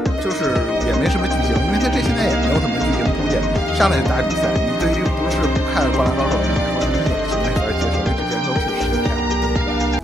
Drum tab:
SH |x-xxx-xxx-xxx-xx|x-xxx-xxx-xxx-xx|x-xxx-xxx-xxx-xx|x-xxx-xxx-xxx-xx|
BD |o---o---o---o---|o---o---o---o---|o---o---o---o---|o---o---o---o---|

SH |x-xxx-xxx-xxx-xx|
BD |o---o---o---o---|